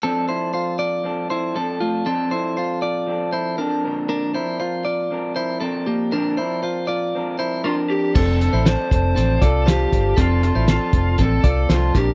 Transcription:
<<
  \new Staff \with { instrumentName = "Lead electric guitar" } { \time 4/4 \key f \major \tempo 4 = 118 r1 | r1 | r1 | r2. f'8 g'8 |
a'4 c''8 c''4 a'8 g'4 | f'8 f'8 f'4 a'4 f'8 g'8 | }
  \new Staff \with { instrumentName = "Clean electric guitar" } { \time 4/4 \key f \major <c' a'>8 <e' c''>8 <f' c''>8 <f' d''>4 <e' c''>8 <c' a'>8 <a f'>8 | <c' a'>8 <e' c''>8 <f' c''>8 <f' d''>4 <e' c''>8 <d' bes'>4 | <d' bes'>8 <e' c''>8 <f' c''>8 <f' d''>4 <e' c''>8 <c' a'>8 <bes g'>8 | <d' bes'>8 <e' c''>8 <f' c''>8 <f' d''>4 <e' c''>8 <d' bes'>4 |
<c' a'>8. <e' c''>16 <c' a'>4 <c' a'>8 <f' d''>8 <f' c''>4 | <c' a'>8. <e' c''>16 <c' a'>4 <c' a'>8 <f' d''>8 <f' c''>8 <d' bes'>8 | }
  \new Staff \with { instrumentName = "Clean electric guitar" } { \time 4/4 \key f \major <f c' d' a'>2 <f c' d' a'>4 <f c' d' a'>4 | <f c' d' a'>2 <f c' d' a'>4 <f c' d' a'>8 <bes, d f c' d' bes'>8~ | <bes, d f c' d' bes'>8 <f c' d' bes'>4. <f c' d' bes'>4 <f c' d' bes'>4 | <bes, d f c' d' bes'>8 <f c' d' bes'>4. <f c' d' bes'>4 <f c' d' bes'>4 |
<f c' d' a'>8 <c' d' a'>8 <f c' d' a'>8 <c' d' a'>8 <f c' d' a'>8 <c' d' a'>8 <f c' d' a'>8 <c' d' a'>8 | <f c' d' a'>8 <c' d' a'>8 <f c' d' a'>8 <c' d' a'>8 <f c' d' a'>8 <c' d' a'>8 <f c' d' a'>8 <f c' d' bes'>8 | }
  \new Staff \with { instrumentName = "Fingered electric bass" } { \clef bass \time 4/4 \key f \major r1 | r1 | r1 | r1 |
f,,8. a,,8 r16 f,,8 a,,8 c,4 g,,8 | f,,8. a,,8 r16 f,,8 a,,8 c,8 c,8 bes,,8 | }
  \new DrumStaff \with { instrumentName = "Drums" } \drummode { \time 4/4 r4 r4 r4 r4 | r4 r4 r4 r4 | r4 r4 r4 r4 | r4 r4 r4 r4 |
<cymc bd>8 hh8 <hh sn>8 <hh bd>8 hh8 <hh bd>8 <hh sn>8 <hh bd>8 | <hh bd>8 hh8 <hh sn>8 <hh bd>8 <hh bd>8 <hh bd>8 <hh sn>8 <hh bd>8 | }
>>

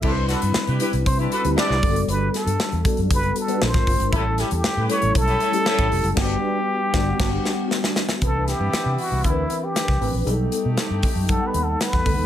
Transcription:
<<
  \new Staff \with { instrumentName = "Muted trumpet" } { \time 4/4 \key c \lydian \tempo 4 = 117 c''8 b'4 r8 c''8 b'8 d''4 | b'8 a'4 r8 b'8 a'8 c''4 | a'8 g'16 g'8. cis''8 a'2 | g'2.~ g'8 r8 |
a'8 g'4 fis'8 e'8. g'4 r16 | r2 \tuplet 3/2 { a'8 b'8 a'8 } b'4 | }
  \new Staff \with { instrumentName = "Horn section" } { \time 4/4 \key c \lydian <d' e' g'>16 r16 <d' fis' a'>16 r8 <e' g' b'>16 <e' g' b'>16 r8 <d' e' g'>16 <d' fis' a'>16 r16 <d' e' g'>8 r8 | r1 | <cis' e' g'>16 r16 <cis' e' a'>16 r8 <e' g' b'>16 <e' g' b'>16 r8 <cis' e' g'>16 <cis' e' a'>16 r16 <cis' e' g'>8 r8 | r1 |
<g b e'>2.~ <g b e'>8 r8 | <a dis' g'>2.~ <a dis' g'>8 r8 | }
  \new Staff \with { instrumentName = "Tine electric piano" } { \time 4/4 \key c \lydian <g c' d' e' a' b'>4 r8 <g c' d' e' b'>4 r16 <g c' d' e' g'>8. <g a b d' fis' a'>8~ | <g a b d' fis' a'>4 r8 <g b d' fis' a'>4 r16 <g b d' fis' b'>16 <aes c' d' a' bes'>8. r16 | <g a cis' e' a'>4 r8 <g a cis' e' a'>4 r16 <g a cis' e' g' a'>4 r16 | <g b d' fis' b'>8 r4 <g b d' fis'>8 <g b d' fis'>8 r4. |
<e c' d' b'>4. r8 <e c' d' bes' b'>4 r8 <e c' d' b'>16 r16 | <g b dis' aes' a'>4. r8 <g b dis' fis''>4 r8 <g b dis' a'>16 r16 | }
  \new Staff \with { instrumentName = "Fingered electric bass" } { \clef bass \time 4/4 \key c \lydian c,8. g,16 r16 c16 r16 c,16 c8 r16 d,16 r16 c,16 g,,16 fis,,16 | g,,8 r16 g,16 r16 e,16 r16 fis,16 fis,,8 r8 bes,,16 aes,,16 g,,16 aes,,16 | a,,8. e,16 r16 a,16 r16 a,,16 b,,8 r8. a,,16 f,,16 fis,,16 | g,,8 r4 g,,8 g,,8 r4. |
c,8. g,16 r16 c16 r16 c,16 d,8 r8. c,16 a,,16 bes,,16 | b,,8 r16 b,16 r16 g,16 r16 fis,8 r16 dis,8 r16 e,16 d,16 dis,16 | }
  \new DrumStaff \with { instrumentName = "Drums" } \drummode { \time 4/4 <cymc bd>8 <hh sn>16 hh16 sn16 hh16 hh16 hh16 <hh bd>16 hh16 hh16 hh16 sn16 sn16 <hho bd>16 hh16 | hh8 <hh sn>16 hh16 sn16 hh16 <hh bd>16 hh16 <hh bd>16 hh16 hh16 hh16 sn16 <hh bd sn>16 <hho bd>16 hh16 | <hh bd>8 <hh sn>16 hh16 sn8 hh16 hh16 <hh bd>16 hh16 hh16 hh16 sn16 <hh bd>16 hho16 hh16 | <cymc bd sn>4 r8 <bd sn>8 <cymc bd sn>8 sn8 sn16 sn16 sn16 sn16 |
<hh bd>8 <hh sn>8 <hh sn>8 hho8 <hh bd>8 hh8 <hh sn>16 <bd sn>16 hho8 | hh8 hh8 <hh sn>8 <hho bd>8 <hh bd>8 hh8 <hh sn>16 <bd sn>16 <hho bd>8 | }
>>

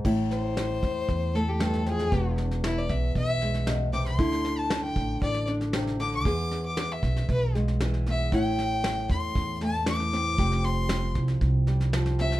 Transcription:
<<
  \new Staff \with { instrumentName = "Fiddle" } { \time 4/4 \key a \minor \tempo 4 = 116 r8 c''2 a'16 g'16 a'8 gis'8~ | gis'8 r8 e'16 d''16 e''8 e''4 r8 d'''16 c'''16~ | c'''8. a''8 g''8. d''8 r4 d'''16 d'''16~ | d'''8. d'''8 e''8. b'8 r4 e''8 |
g''4. c'''4 a''8 d'''4~ | d'''8 c'''4 r2 e''8 | }
  \new Staff \with { instrumentName = "Nylon-string guitar" } { \clef bass \time 4/4 \key a \minor << { e'2~ e'8 a4. | b2~ b8 gis4. | e'2~ e'8 d'4. | gis'2~ gis'8 gis4 b8 |
e'2~ e'8 a4 c'8 | g'2~ g'8 g4 c'8 | } \\ { a,2. g,8 f,8 | e,2. b,8 c8 | d2. c8 d8 | e,2. e4 |
a,2. e4 | f,2. f4 | } >> }
  \new Staff \with { instrumentName = "Upright bass" } { \clef bass \time 4/4 \key a \minor a,,4. e,8 e,2 | e,,4. b,,8 b,,2 | d,4. a,,8 a,,2 | e,4. b,,8 b,,2 |
a,,4. e,8 e,2 | f,,4. c,8 c,2 | }
  \new DrumStaff \with { instrumentName = "Drums" } \drummode { \time 4/4 <cymc bd sn>8 sn8 sn8 <bd sn>8 <bd sn>8 sn8 sn16 sn16 sn16 sn16 | <bd sn>8 sn16 sn16 sn8 <bd sn>8 <bd sn>8 sn16 sn16 sn8 sn16 sn16 | <bd sn>16 sn16 sn8 sn8 <bd sn>8 <bd sn>16 sn16 sn16 sn16 sn16 sn16 sn8 | <bd sn>8 sn8 sn8 <bd sn>16 sn16 <bd sn>8 sn16 sn16 sn16 sn16 sn8 |
<bd sn>8 sn8 sn8 <bd sn>8 <bd sn>8 sn8 sn16 sn16 sn8 | <bd sn>16 sn16 sn8 sn8 <bd sn>16 sn16 <bd sn>8 sn16 sn16 sn16 sn16 sn16 sn16 | }
>>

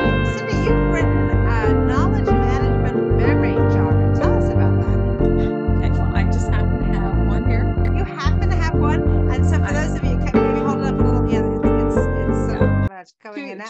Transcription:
<<
  \new Staff \with { instrumentName = "Upright piano" } { \time 4/4 \key g \minor \tempo 4 = 93 c''4 <d' bes'>8 <d' bes'>4 <c' a'>4 <bes g'>8~ | <bes g'>4 <d' bes'>8 <d' bes'>4 <f' d''>4 r8 | r1 | r1 |
<bes d' g' a'>8 <bes d' g' a'>8 <bes d' g' a'>8 <bes d' g' a'>8 <bes d' g' a'>8 <bes d' g' c''>8 <bes d' g' a'>8 <c' ees' g' c''>8 | }
  \new Staff \with { instrumentName = "Upright piano" } { \time 4/4 \key g \minor <a bes f'>8 r2. r8 | r8 <bes f' a'>4. r2 | <a d' f'>4. r2 r8 | r4. <a d' f'>4. r4 |
<g, d>4. r2 <g, g>8 | }
  \new Staff \with { instrumentName = "Tonewheel organ" } { \time 4/4 \key g \minor <g f'>1~ | <g f'>1 | <f f'>1~ | <f f'>1 |
r1 | }
  \new Staff \with { instrumentName = "Tonewheel organ" } { \clef bass \time 4/4 \key g \minor << { bes,1~ | bes,1 | a1 | g1 |
r1 | } \\ { d1~ | d1~ | d1~ | d1 |
r1 | } >> }
  \new Staff \with { instrumentName = "Analog synth bass" } { \clef bass \time 4/4 \key g \minor g,,8 r16 g,,16 g,,8 g,,8 g,,8 f,,8 g,,8 f,,8 | g,,8 r16 g,,16 g,,8 g,,8 g,,8 f,,8 g,,8 g,,8 | f,,8 r16 f,,16 f,,8 f,,8 f,,8 f,,8 a,,8 g,,8 | f,,8 r16 f,,16 f,,8 f,,8 f,,8 f,,8 g,,8 f,,8 |
g,,8 r16 g,,16 g,,8 g,,8 g,,8 f,,8 g,,8 g,,8 | }
>>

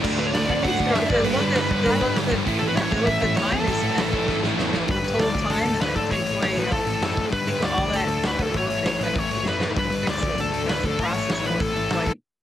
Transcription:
<<
  \new Staff \with { instrumentName = "Lead electric guitar" } { \time 4/4 \key g \lydian \tempo 4 = 197 r8 b'16 cis''16 d''4 fis''4 e''8 d''8 | b'2. r4 | r8 a'16 b'16 cis''4 e''8 e''8 cis''8 a'8~ | a'2~ a'8 r4. |
\key a \major b'4 d''4 a'4 b'8 a'8 | cis''4 cis''8 b'8 a'4 a'8. r16 | b'4 d''4 a'4 b'8 a'8 | cis''4 cis''8 b'8 cis''4 b'8. r16 |
b'4 d''4 a'4 b'8 a'8 | cis''4 cis''8 b'8 a'4 a'8. r16 | }
  \new Staff \with { instrumentName = "Distorted electric guitar" } { \clef bass \time 4/4 \key g \lydian <d a d'>8 <d a d'>8 <d a d'>8 <d a d'>8 <d a d'>8 <d a d'>8 <d a d'>8 <g, d g>8 | <g, d g>8 <g, d g>8 <g, d g>8 <g, d g>8 <g, d g>8 <g, d g>8 <g, d g>8 <g, d g>8 | <a, e a>8 <a, e a>8 <a, e a>8 <a, e a>8 <a, e a>8 <a, e a>8 <a, e a>8 <a, e a>8 | <a, e a>8 <a, e a>8 <a, e a>8 <a, e a>8 <a, e a>8 <a, e a>8 <a, e a>8 <a, e a>8 |
\key a \major <g, d g>8 <g, d g>8 <g, d g>8 <d a d'>8 <d a d'>8 <d a d'>8 <d a d'>8 <d a d'>8 | <a, e a>8 <a, e a>8 <a, e a>8 <a, e a>8 <a, e a>8 <a, e a>8 <a, e a>8 <a, e a>8 | <g, d g>8 <g, d g>8 <g, d g>8 <d a d'>8 <d a d'>8 <d a d'>8 <d a d'>8 <d a d'>8 | <a, e a>8 <a, e a>8 <a, e a>8 <a, e a>8 <a, e a>8 <a, e a>8 <a, e a>8 <a, e a>8 |
<g, d g>8 <g, d g>8 <g, d g>8 <d a d'>8 <d a d'>8 <d a d'>8 <d a d'>8 <d a d'>8 | <a, e a>8 <a, e a>8 <a, e a>8 <a, e a>8 <a, e a>8 <a, e a>8 <a, e a>8 <a, e a>8 | }
  \new Staff \with { instrumentName = "Overdriven electric guitar" } { \clef bass \time 4/4 \key g \lydian <d a d'>8 <d a d'>8 <d a d'>8 <d a d'>8 <d a d'>8 <d a d'>8 <d a d'>8 <g, d g>8 | <g, d g>8 <g, d g>8 <g, d g>8 <g, d g>8 <g, d g>8 <g, d g>8 <g, d g>8 <g, d g>8 | <a, e a>8 <a, e a>8 <a, e a>8 <a, e a>8 <a, e a>8 <a, e a>8 <a, e a>8 <a, e a>8 | <a, e a>8 <a, e a>8 <a, e a>8 <a, e a>8 <a, e a>8 <a, e a>8 <a, e a>8 <a, e a>8 |
\key a \major r1 | r1 | r1 | r1 |
r1 | r1 | }
  \new Staff \with { instrumentName = "Overdriven electric guitar" } { \clef bass \time 4/4 \key g \lydian <d a d'>8 <d a d'>8 <d a d'>8 <d a d'>8 <d a d'>8 <d a d'>8 <d a d'>8 <g, d g>8 | <g, d g>8 <g, d g>8 <g, d g>8 <g, d g>8 <g, d g>8 <g, d g>8 <g, d g>8 <g, d g>8 | <a, e a>8 <a, e a>8 <a, e a>8 <a, e a>8 <a, e a>8 <a, e a>8 <a, e a>8 <a, e a>8 | <a, e a>8 <a, e a>8 <a, e a>8 <a, e a>8 <a, e a>8 <a, e a>8 <a, e a>8 <a, e a>8 |
\key a \major r1 | r1 | r1 | r1 |
r1 | r1 | }
  \new Staff \with { instrumentName = "Tine electric piano" } { \clef bass \time 4/4 \key g \lydian d,8 d,8 d,8 d,8 d,4 fis,8 g,8 | g,8 g8 g,4 g,8 g,8 d8 g,8 | a,,8 a,,8 a,,8 a,,8 a,,4 e,4 | a,,8 a,8 a,,4 a,,8 a,,8 e,8 a,,8 |
\key a \major g,8 g,8 d,8 d,8 d,8 d,8 d,8 gis,8 | a,,4 a,,8 a,,8 a,,8 a,,8 fis,4 | g,8 g,8 d,8 d,8 d,8 d,8 d,8 d,8 | a,,4 a,,8 a,,8 a,,8 a,,8 fis,4 |
g,8 g,8 d,8 d,8 d,8 d,8 d,8 d,8 | a,,4 a,,8 a,,8 a,,8 a,,8 a,,4 | }
  \new DrumStaff \with { instrumentName = "Drums" } \drummode { \time 4/4 <cymc bd>4 <hho sn>8 bd8 <hho bd>8 bd8 <hho sn>8 bd8 | hho4 <hho sn>8 bd8 <hho bd>8 bd8 <hho sn>8 bd8 | <hho bd>4 <hho sn>8 bd8 <hho bd>8 bd8 <hho sn>8 bd8 | <hho bd>4 <hho sn>8 bd8 <bd sn>8 sn8 sn8 sn8 |
<hho bd>8 hho8 <hho sn>8 <hho bd>8 hho8 hho8 <hho sn>8 <hho bd>8 | <hho bd>8 hho8 <hho sn>8 hho8 <hho bd>8 hho8 <hho sn>8 <hho bd>8 | <hho bd>8 hho8 <hho sn>8 <hho bd>8 hho8 hho8 <hho sn>8 <hho bd>8 | <hho bd>8 hho8 <hho sn>8 hho8 <hho bd>8 hho8 sn8 sn8 |
<hho bd>8 hho8 <hho sn>8 <hho bd>8 hho8 hho8 <hho sn>8 <hho bd>8 | <hho bd>8 hho8 <hho sn>8 hho8 <hho bd>8 hho8 <hho sn>8 <hho bd>8 | }
>>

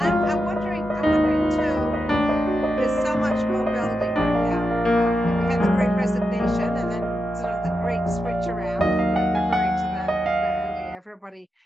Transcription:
\new Staff \with { instrumentName = "Grand piano" } { \time 3/4 \key ees \minor \tempo 4 = 85 << { aes,,16 <ces'' ees''>16 f'16 <ces'' ees''>8 <ces'' ees''>16 ees,16 <ces'' ees''>16 f'16 <ces'' ees''>16 ees,16 <ces'' ees''>16 | a,,16 <c'' ees''>16 fis'16 <c'' ees''>8 <c'' ees''>16 a,16 <c'' ees''>16 fis'16 <c'' ees''>16 a,16 <c'' ees''>16 | bes,,16 <bes' f''>16 f'16 <bes' f''>8 <bes' f''>16 f,16 <bes' f''>16 ces,16 ees''16 aes'16 ees''16 | bes,,16 <ees'' f''>16 f'16 <ees'' f''>8 <ees'' f''>16 f,16 <ees'' f''>16 bes,,16 <d'' f''>16 f'16 <d'' f''>16 |
<ees, ges bes ees'>2. | } \\ { f'4. ees'4. | d'4 c'4 r4 | d'4 bes4 aes4 | bes2 r4 |
ees''16 f''16 ges''16 aes''16 ges''8. ees''16 f''4 | } >> }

